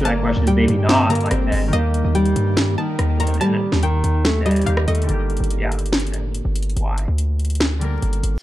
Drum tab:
HH |x-----------------------x-----------x-----------x-----------x--x--x--x--x-----------o-----------|x-----------x-----------x-----x-----x-----------x-----------------------x-----------x---x---x---|x-----------------------x-----------x-----------x-----------x--x--x--x--x-----------x---x---x---|x-----------x---x---x---x-----------x---x---x---x---x---x---x-----------x-----------x---x---x---|
SD |------------------------------------------------o-----------------------r-----------------------|------------------------------------------------o-----------------------r-----------------------|------------------o-----------------------------o-----------------------------r-----------------|------------------------------------------------o-----------------------------------------------|

HH |x-----------x-----------x-----------x--x--x--x--x-----------x-----------x-----x-----x-----------|
SD |------------------------------------------------o-----------------------------------------------|